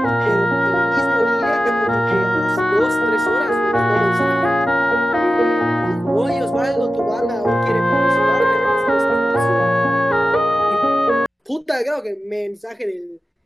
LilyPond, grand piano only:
\new Staff \with { instrumentName = "Grand piano" } { \time 4/4 \key bes \minor \tempo 4 = 64 bes,16 f16 des'16 f'16 des'16 bes16 f'16 bes16 bes,16 ges16 ees'16 ges'16 ees'16 bes16 ges'16 bes16 | bes,16 f16 des'16 f'16 des'16 bes16 f'16 bes16 bes,16 f16 des'16 f'16 des'16 bes16 f'16 bes16 | bes,16 f16 des'16 aes'16 bes'16 aes'16 des'16 bes16 bes,16 f16 des'16 aes'16 bes'16 aes'16 des'16 bes16 | }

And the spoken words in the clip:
pero el mismo día, como que a las dos, tres horas, me mandó mensaje eh, y me dijo, oye Osvaldo, tu banda aún quiere participar, tenemos un espacio. Y puta, creo que mensaje del,